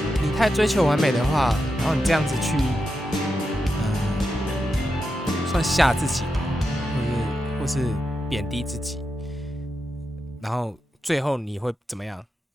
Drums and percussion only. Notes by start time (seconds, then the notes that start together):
0.15 kick, closed hi-hat
0.41 closed hi-hat
0.70 closed hi-hat
0.98 snare, closed hi-hat
1.24 kick, closed hi-hat
1.51 kick, closed hi-hat
1.79 snare, closed hi-hat
2.05 kick, snare, closed hi-hat
2.32 closed hi-hat
2.59 kick, closed hi-hat
2.86 closed hi-hat
3.12 snare, closed hi-hat
3.39 closed hi-hat
3.67 kick, closed hi-hat
3.94 closed hi-hat
4.20 kick, snare, closed hi-hat
4.47 closed hi-hat
4.73 kick, closed hi-hat
5.01 closed hi-hat
5.27 snare, closed hi-hat
5.54 kick, closed hi-hat
5.81 kick, closed hi-hat
6.08 closed hi-hat
6.35 kick, high tom
6.61 kick, crash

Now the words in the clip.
你太追求完美的话，然后你这样子去，嗯，算吓自己嘛，或是或是贬低自己，然后最后你会怎么样？